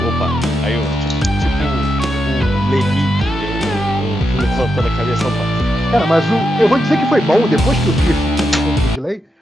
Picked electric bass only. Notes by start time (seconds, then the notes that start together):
Already playing: E1
0.42 D2
1.22 G1
1.42 C#2
2.41 G1
3.21 A1
3.61 G1
4.21 B1
4.61 G1
4.80 A1
5.60 B1
7.58 E1
7.98 D2
8.77 A1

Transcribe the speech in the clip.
Opa! Aí eu, tipo, tipo um eu levantando a cabeça. Opa, Cara, mas o, eu vou dizer que foi bom, depois que eu vi esse- essa coisa do delay,